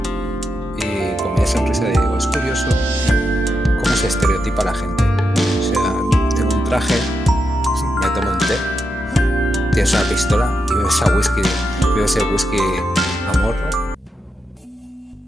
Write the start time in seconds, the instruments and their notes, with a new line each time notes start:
Already playing: 808-style bass F1, tine electric piano A3 C4 D4 G4
0.05 clean electric guitar F3, closed hi-hat
0.43 closed hi-hat
0.81 808-style bass F2, clean electric guitar C4 D4 A4, tine electric piano F4 D5, finger snap, closed hi-hat
1.00 tine electric piano A4 F5
1.19 tine electric piano G4 E5 C6, closed hi-hat
1.37 808-style bass C2, tine electric piano F4 D5, kick
1.53 clean electric guitar C3, tine electric piano A#3 D4, closed hi-hat, reverse cymbal
1.57 tine electric piano E4 A5
1.61 tine electric piano G4
1.76 808-style bass C3
1.95 808-style bass C2, tine electric piano G5, synth bell E6, kick, closed hi-hat
2.32 tine electric piano E5, synth bell G6, finger snap, closed hi-hat
2.71 808-style bass C2, tine electric piano C5, kick, closed hi-hat
3.05 808-style bass G1, tine electric piano A#3 D4, kick, closed hi-hat
3.09 clean electric guitar G2 D4, tine electric piano F4, synth bell G6
3.13 tine electric piano A4
3.47 clean electric guitar F3, closed hi-hat
3.65 808-style bass G1, kick
3.84 clean electric guitar F3 A#3 D4, synth bell F6, snare, closed hi-hat
4.22 808-style bass G1, synth bell D6, kick, closed hi-hat
4.61 closed hi-hat
4.98 808-style bass G2, clean electric guitar A#3, kick, closed hi-hat
5.19 cross-stick
5.35 clean electric guitar G2, tine electric piano B3 D4 F4, snare, closed hi-hat
5.39 tine electric piano A4
5.55 808-style bass B1
5.75 synth bell C6, closed hi-hat
6.09 808-style bass C2, clean electric guitar C3, tine electric piano A#3 D4, kick, closed hi-hat
6.13 clean electric guitar E4, tine electric piano E4
6.17 tine electric piano G4
6.50 clean electric guitar G3, closed hi-hat
6.88 clean electric guitar G3 A#3 E4, snare, closed hi-hat
7.26 808-style bass C2, synth bell A#5, kick, closed hi-hat
7.64 synth bell C6, closed hi-hat
7.97 synth bell F6
8.02 clean electric guitar A#3, synth bell E6, closed hi-hat
8.22 cross-stick
8.40 clean electric guitar G3 A#3 E4, synth bell G6, snare, closed hi-hat
8.78 closed hi-hat
9.12 808-style bass A#1, clean electric guitar A#2, tine electric piano C4 D4, kick, closed hi-hat
9.17 clean electric guitar F4, tine electric piano F4, synth bell G6
9.21 tine electric piano G4
9.54 clean electric guitar G3, closed hi-hat
9.73 808-style bass A#1, kick
9.92 clean electric guitar G3 D4 F4, synth bell F6, snare, closed hi-hat
10.30 808-style bass A#1, synth bell D6, kick, closed hi-hat
10.68 808-style bass D2, synth bell E6, closed hi-hat
10.85 synth bell C#6
10.89 synth bell D6
11.06 808-style bass A#1, clean electric guitar D4, synth bell F6, kick, closed hi-hat
11.26 cross-stick
11.43 clean electric guitar G3 D4 F4, snare, closed hi-hat
11.78 808-style bass F1, clean electric guitar F3, tine electric piano C4 D4, kick, closed hi-hat
11.84 tine electric piano G4 A4, synth bell D6
12.20 clean electric guitar F3 A4, closed hi-hat
12.58 clean electric guitar C4, synth bell C6, closed hi-hat
12.77 808-style bass F2, cross-stick
12.96 clean electric guitar C4 D4 A4, synth bell F6, snare, closed hi-hat
13.34 808-style bass F1, synth bell F6, kick, closed hi-hat
13.72 synth bell D6, closed hi-hat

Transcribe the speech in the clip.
Y con media sonrisa digo, es curioso cómo se estereotipa la gente. O sea, tengo un traje, me tomo un té, tienes una pistola y bebes a whisky, y bebes el whisky a morro.